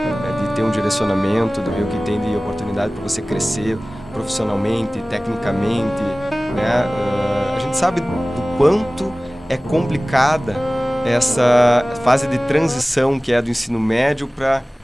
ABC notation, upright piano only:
X:1
M:4/4
L:1/8
Q:"Swing" 1/4=75
K:Gblyd
V:1 name="Upright piano"
z6 (3^G ^F =E | z8 | z8 | z8 |]
V:2 name="Upright piano" clef=bass
[_C,=D,G,=A,_d]4 [=E,,=E,^F,^G,=D]4 | [G,,D,A,B,F]4- [G,,D,A,B,F] [D,G,A,D]3 | [C,,C,G,B,E]4 [F,,F,=A,CE]4 | [B,,D,F,A,c]4 [A,B,EF]4 |]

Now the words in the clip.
Né, de ter um direcionamento, de ver o que tem de oportunidade para você crescer profissionalmente, tecnicamente. Né? Uh, a gente sabe do quanto é complicada essa fase de transição que é do ensino médio para